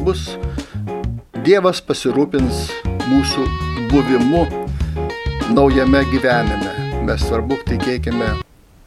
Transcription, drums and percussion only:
0, 0, Header, 1, 2, 480
1, 0, Start_track
1, 0, Key_signature, -6, "minor"
1, 0, Tempo, 603015
1, 1905, Time_signature, 4, 2, 24, 8
1, 6700, End_track
2, 0, Start_track
2, 0, Title_t, "Drums"
2, 218, Note_on_c, 9, 42, 73
2, 297, Note_off_c, 9, 42, 0
2, 344, Note_on_c, 9, 36, 80
2, 424, Note_off_c, 9, 36, 0
2, 462, Note_on_c, 9, 38, 87
2, 463, Note_on_c, 9, 42, 72
2, 542, Note_off_c, 9, 38, 0
2, 543, Note_off_c, 9, 42, 0
2, 702, Note_on_c, 9, 42, 64
2, 781, Note_off_c, 9, 42, 0
2, 828, Note_on_c, 9, 36, 76
2, 907, Note_off_c, 9, 36, 0
2, 1901, Note_on_c, 9, 49, 99
2, 1903, Note_on_c, 9, 36, 125
2, 1981, Note_off_c, 9, 49, 0
2, 1983, Note_off_c, 9, 36, 0
2, 2139, Note_on_c, 9, 42, 89
2, 2219, Note_off_c, 9, 42, 0
2, 2270, Note_on_c, 9, 36, 86
2, 2349, Note_off_c, 9, 36, 0
2, 2387, Note_on_c, 9, 38, 99
2, 2388, Note_on_c, 9, 42, 90
2, 2466, Note_off_c, 9, 38, 0
2, 2468, Note_off_c, 9, 42, 0
2, 2621, Note_on_c, 9, 42, 81
2, 2701, Note_off_c, 9, 42, 0
2, 2753, Note_on_c, 9, 36, 92
2, 2832, Note_off_c, 9, 36, 0
2, 2871, Note_on_c, 9, 42, 100
2, 2951, Note_off_c, 9, 42, 0
2, 3103, Note_on_c, 9, 36, 106
2, 3103, Note_on_c, 9, 42, 70
2, 3182, Note_off_c, 9, 42, 0
2, 3183, Note_off_c, 9, 36, 0
2, 3236, Note_on_c, 9, 38, 41
2, 3316, Note_off_c, 9, 38, 0
2, 3345, Note_on_c, 9, 42, 97
2, 3346, Note_on_c, 9, 38, 118
2, 3425, Note_off_c, 9, 38, 0
2, 3425, Note_off_c, 9, 42, 0
2, 3474, Note_on_c, 9, 36, 88
2, 3474, Note_on_c, 9, 38, 39
2, 3554, Note_off_c, 9, 36, 0
2, 3554, Note_off_c, 9, 38, 0
2, 3583, Note_on_c, 9, 42, 65
2, 3663, Note_off_c, 9, 42, 0
2, 3712, Note_on_c, 9, 38, 37
2, 3791, Note_off_c, 9, 38, 0
2, 3822, Note_on_c, 9, 42, 92
2, 3824, Note_on_c, 9, 36, 107
2, 3902, Note_off_c, 9, 42, 0
2, 3904, Note_off_c, 9, 36, 0
2, 4057, Note_on_c, 9, 42, 86
2, 4137, Note_off_c, 9, 42, 0
2, 4188, Note_on_c, 9, 36, 91
2, 4268, Note_off_c, 9, 36, 0
2, 4308, Note_on_c, 9, 38, 103
2, 4309, Note_on_c, 9, 42, 78
2, 4388, Note_off_c, 9, 38, 0
2, 4389, Note_off_c, 9, 42, 0
2, 4544, Note_on_c, 9, 42, 72
2, 4545, Note_on_c, 9, 36, 84
2, 4624, Note_off_c, 9, 42, 0
2, 4625, Note_off_c, 9, 36, 0
2, 4671, Note_on_c, 9, 36, 94
2, 4751, Note_off_c, 9, 36, 0
2, 4790, Note_on_c, 9, 42, 97
2, 4869, Note_off_c, 9, 42, 0
2, 4916, Note_on_c, 9, 38, 39
2, 4996, Note_off_c, 9, 38, 0
2, 5019, Note_on_c, 9, 42, 79
2, 5098, Note_off_c, 9, 42, 0
2, 5149, Note_on_c, 9, 38, 43
2, 5151, Note_on_c, 9, 36, 108
2, 5229, Note_off_c, 9, 38, 0
2, 5230, Note_off_c, 9, 36, 0
2, 5264, Note_on_c, 9, 38, 121
2, 5264, Note_on_c, 9, 42, 87
2, 5344, Note_off_c, 9, 38, 0
2, 5344, Note_off_c, 9, 42, 0
2, 5391, Note_on_c, 9, 38, 38
2, 5471, Note_off_c, 9, 38, 0
2, 5503, Note_on_c, 9, 42, 64
2, 5583, Note_off_c, 9, 42, 0
2, 5630, Note_on_c, 9, 38, 33
2, 5710, Note_off_c, 9, 38, 0
2, 5739, Note_on_c, 9, 42, 90
2, 5741, Note_on_c, 9, 36, 115
2, 5819, Note_off_c, 9, 42, 0
2, 5820, Note_off_c, 9, 36, 0
2, 5975, Note_on_c, 9, 42, 81
2, 6054, Note_off_c, 9, 42, 0
2, 6105, Note_on_c, 9, 36, 84
2, 6184, Note_off_c, 9, 36, 0
2, 6226, Note_on_c, 9, 38, 101
2, 6227, Note_on_c, 9, 42, 84
2, 6305, Note_off_c, 9, 38, 0
2, 6307, Note_off_c, 9, 42, 0
2, 6456, Note_on_c, 9, 42, 72
2, 6535, Note_off_c, 9, 42, 0
2, 6586, Note_on_c, 9, 36, 92
2, 6666, Note_off_c, 9, 36, 0
2, 6700, End_track
0, 0, End_of_file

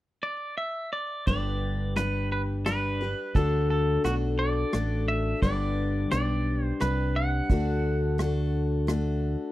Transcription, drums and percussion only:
0, 0, Header, 1, 2, 480
1, 0, Start_track
1, 0, Key_signature, 1, "major"
1, 0, Tempo, 691244
1, 889, Time_signature, 3, 2, 24, 8
1, 6607, End_track
2, 0, Start_track
2, 0, Title_t, "Drums"
2, 884, Note_on_c, 9, 36, 98
2, 953, Note_off_c, 9, 36, 0
2, 1363, Note_on_c, 9, 37, 67
2, 1433, Note_off_c, 9, 37, 0
2, 1848, Note_on_c, 9, 37, 76
2, 1917, Note_off_c, 9, 37, 0
2, 2326, Note_on_c, 9, 36, 98
2, 2395, Note_off_c, 9, 36, 0
2, 2809, Note_on_c, 9, 37, 58
2, 2878, Note_off_c, 9, 37, 0
2, 3286, Note_on_c, 9, 37, 69
2, 3355, Note_off_c, 9, 37, 0
2, 3766, Note_on_c, 9, 36, 105
2, 3836, Note_off_c, 9, 36, 0
2, 4247, Note_on_c, 9, 37, 75
2, 4316, Note_off_c, 9, 37, 0
2, 4727, Note_on_c, 9, 37, 64
2, 4796, Note_off_c, 9, 37, 0
2, 5206, Note_on_c, 9, 36, 101
2, 5275, Note_off_c, 9, 36, 0
2, 5689, Note_on_c, 9, 37, 71
2, 5758, Note_off_c, 9, 37, 0
2, 6168, Note_on_c, 9, 37, 65
2, 6238, Note_off_c, 9, 37, 0
2, 6607, End_track
0, 0, End_of_file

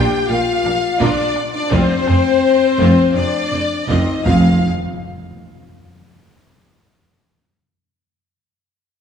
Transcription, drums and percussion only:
0, 0, Header, 1, 2, 480
1, 0, Start_track
1, 0, Tempo, 715137
1, 1149, Time_signature, 4, 2, 24, 8
1, 2117, Tempo, 738916
1, 5916, End_track
2, 0, Start_track
2, 0, Title_t, "Taiko and cinematic ensemble drums"
2, 434, Note_on_c, 9, 37, 52
2, 502, Note_off_c, 9, 37, 0
2, 672, Note_on_c, 9, 41, 92
2, 739, Note_off_c, 9, 41, 0
2, 913, Note_on_c, 9, 37, 50
2, 980, Note_off_c, 9, 37, 0
2, 1152, Note_on_c, 9, 41, 123
2, 1219, Note_off_c, 9, 41, 0
2, 1390, Note_on_c, 9, 37, 53
2, 1457, Note_off_c, 9, 37, 0
2, 1872, Note_on_c, 9, 41, 89
2, 1939, Note_off_c, 9, 41, 0
2, 2591, Note_on_c, 9, 41, 90
2, 2656, Note_off_c, 9, 41, 0
2, 2835, Note_on_c, 9, 41, 102
2, 2900, Note_off_c, 9, 41, 0
2, 5916, End_track
0, 0, End_of_file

